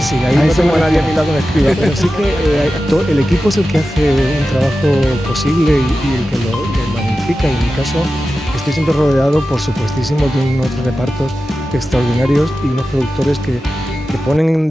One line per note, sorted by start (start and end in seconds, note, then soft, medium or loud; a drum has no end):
0.00 0.20 G5 medium
0.09 0.27 G1 medium
0.09 0.29 G2 medium
0.09 0.30 D3 medium
0.09 0.30 G3 loud
0.21 0.28 G5 medium
0.29 0.66 D2 medium
0.29 0.50 G2 loud
0.29 0.51 D3 loud
0.29 0.52 G3 loud
0.29 0.62 F5 medium
0.29 snare loud
0.29 crash medium
0.51 0.73 G2 medium
0.51 0.74 D3 medium
0.51 0.74 G3 loud
0.51 kick medium
0.63 0.68 F5 medium
0.73 0.91 G1 medium
0.73 0.94 G2 loud
0.73 0.95 D3 loud
0.73 0.95 G3 loud
0.73 1.35 G5 medium
0.73 crash medium
0.94 1.12 G1 medium
0.94 1.15 G2 loud
0.94 1.15 D3 medium
0.94 1.17 G3 loud
0.94 kick medium
1.07 snare soft
1.15 1.34 G1 medium
1.15 1.37 G2 medium
1.15 1.37 D3 loud
1.15 1.38 G3 loud
1.15 snare loud
1.15 crash medium
1.38 1.56 F2 loud
1.38 1.58 G2 medium
1.38 1.58 D3 medium
1.38 1.59 G3 medium
1.38 snare medium
1.48 floor tom medium
1.59 1.70 G1 loud
1.59 1.70 G2 loud
1.59 kick loud
1.59 crash loud
1.71 1.81 G1 medium
1.71 1.80 G2 medium
1.81 1.92 G1 medium
1.81 1.91 G2 medium
1.81 crash medium
1.92 2.12 G1 medium
1.92 2.09 G2 medium
2.03 2.22 G4 loud
2.03 snare loud
2.03 crash medium
2.23 2.44 D2 loud
2.23 2.46 D3 loud
2.23 2.44 A#4 medium
2.23 kick loud
2.23 crash medium
2.45 2.56 A#1 loud
2.45 2.56 A#2 loud
2.45 2.66 C5 medium
2.45 kick loud
2.45 crash medium
2.56 2.67 C2 loud
2.56 2.66 C3 loud
2.66 2.77 G1 medium
2.66 2.77 G2 loud
2.66 3.51 A#4 loud
2.66 crash medium
2.78 2.99 G1 medium
2.78 2.95 G2 medium
2.88 snare loud
2.88 crash medium
2.99 3.20 G1 medium
2.99 3.17 G2 medium
2.99 snare soft
3.10 crash medium
3.21 3.31 G1 medium
3.21 3.31 G2 medium
3.31 3.42 G1 loud
3.31 3.42 G2 loud
3.31 kick loud
3.31 crash medium
3.44 3.53 G1 medium
3.44 3.53 G2 medium
3.53 3.63 G1 medium
3.53 3.64 G2 medium
3.53 crash medium
3.64 3.84 G1 medium
3.64 3.82 G2 medium
3.75 4.17 F5 loud
3.75 snare loud
3.75 crash medium
3.96 4.16 D2 medium
3.96 4.18 D3 loud
3.96 kick loud
3.96 crash medium
4.17 4.28 A#1 loud
4.17 4.28 A#2 loud
4.17 4.39 D5 loud
4.17 kick loud
4.17 crash medium
4.29 4.39 C2 loud
4.29 4.39 C3 loud
4.39 4.50 G1 loud
4.39 4.50 G2 loud
4.39 4.61 C5 medium
4.39 crash medium
4.51 4.71 G1 medium
4.51 4.68 G2 medium
4.61 4.82 D5 medium
4.61 snare loud
4.61 crash medium
4.72 4.92 G1 medium
4.72 4.89 G2 medium
4.72 snare soft
4.82 5.04 C5 medium
4.82 snare soft
4.82 crash medium
4.93 5.03 G1 medium
4.93 5.01 G2 medium
5.02 5.14 G1 loud
5.02 5.12 G2 loud
5.02 kick loud
5.02 crash medium
5.07 5.25 A#4 medium
5.13 5.23 G1 medium
5.13 5.23 G2 medium
5.24 5.35 G1 medium
5.24 5.34 G2 medium
5.24 6.09 G4 loud
5.24 crash medium
5.35 5.56 G1 medium
5.35 5.53 G2 medium
5.47 snare loud
5.47 crash loud
5.66 5.88 D2 loud
5.66 5.88 D3 loud
5.66 kick loud
5.66 crash medium
5.88 6.00 A#1 loud
5.88 5.99 A#2 loud
5.88 kick loud
5.88 crash medium
6.00 6.11 C2 loud
6.00 6.10 C3 loud
6.09 6.22 G1 medium
6.09 6.18 G2 loud
6.09 crash medium
6.20 6.41 G1 medium
6.20 6.38 G2 medium
6.33 snare loud
6.33 crash medium
6.41 6.63 G1 medium
6.41 6.60 G2 medium
6.54 6.96 C6 loud
6.54 snare soft
6.54 crash medium
6.64 6.74 G1 medium
6.64 6.73 G2 medium
6.74 6.85 G1 loud
6.74 6.85 G2 loud
6.74 kick loud
6.74 crash medium
6.86 6.96 G1 medium
6.86 6.96 G2 medium
6.96 7.08 G1 medium
6.96 7.07 G2 medium
6.96 7.81 G5 loud
6.96 crash medium
7.08 7.29 G1 medium
7.08 7.25 G2 medium
7.17 snare loud
7.17 crash medium
7.39 7.60 D2 medium
7.39 7.60 D3 loud
7.39 kick loud
7.39 crash medium
7.61 7.82 C2 loud
7.61 7.81 C3 loud
7.61 kick loud
7.61 crash medium
7.82 8.24 D2 medium
7.82 8.25 D3 loud
7.82 crash medium
8.04 snare loud
8.04 crash medium
8.16 snare soft
8.25 8.37 C#2 loud
8.25 8.36 C#3 loud
8.25 snare medium
8.37 8.47 D2 loud
8.37 8.46 D3 loud
8.37 snare medium
8.46 8.62 G1 medium
8.46 8.64 G2 medium
8.46 8.65 D3 loud
8.46 8.65 G3 loud
8.46 8.82 D4 loud
8.46 kick loud
8.46 crash loud
8.68 8.85 G1 medium
8.68 ride medium
8.82 8.92 F4 medium
8.90 9.21 G1 medium
8.90 9.35 G4 loud
8.90 snare loud
8.90 ride medium
9.11 ride medium
9.33 9.49 G1 medium
9.33 9.55 G4 loud
9.33 ride medium
9.54 9.70 G1 medium
9.54 9.76 D4 medium
9.54 ride medium
9.75 10.07 G1 medium
9.75 10.22 D4 medium
9.75 snare loud
9.75 ride medium
9.97 ride medium
10.18 10.34 G1 medium
10.18 10.37 G2 medium
10.18 10.38 D3 medium
10.18 10.38 G3 loud
10.18 10.64 C4 medium
10.18 kick loud
10.18 ride medium
10.41 10.58 G1 medium
10.41 ride medium
10.62 10.79 G1 medium
10.62 11.09 A#3 medium
10.62 snare loud
10.62 ride medium
10.85 11.00 G1 medium
10.85 ride medium
11.07 11.21 G1 medium
11.07 11.50 D4 loud
11.07 ride medium
11.28 11.43 G1 medium
11.28 ride medium
11.48 11.64 D2 medium
11.48 11.81 D4 medium
11.48 snare loud
11.48 ride medium
11.71 11.86 G1 medium
11.71 ride medium
11.92 12.07 G1 medium
11.92 12.10 G2 medium
11.92 12.11 D3 loud
11.92 12.11 G3 medium
11.92 12.24 D4 medium
11.92 kick loud
11.92 ride medium
12.14 12.29 G1 medium
12.14 ride medium
12.25 12.36 F4 medium
12.35 12.66 G1 loud
12.35 12.77 G4 medium
12.35 snare loud
12.35 ride loud
12.57 ride medium
12.78 12.95 G1 medium
12.78 12.84 G4 loud
12.78 ride loud
13.00 13.16 G1 medium
13.00 13.41 D4 medium
13.00 ride medium
13.22 13.52 G1 medium
13.22 snare loud
13.22 ride loud
13.43 ride medium
13.65 13.80 G1 medium
13.65 13.84 G2 loud
13.65 13.84 D3 medium
13.65 13.84 G3 loud
13.65 14.08 D4 loud
13.65 kick loud
13.65 ride loud
13.86 14.02 G1 medium
13.86 ride medium
14.08 14.24 G1 medium
14.08 14.37 D4 loud
14.08 snare loud
14.08 ride medium
14.30 14.37 G1 medium
14.30 ride medium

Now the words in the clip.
sí, ahí A no tengo a nadie a mi lado que me escriba, pero sí que eh, el equipo es el que hace un trabajo posible y, y el que lo, lo magnifica. Y en mi caso, estoy siempre rodeado, por supuestísimo, de unos repartos extraordinarios y unos productores que, que ponen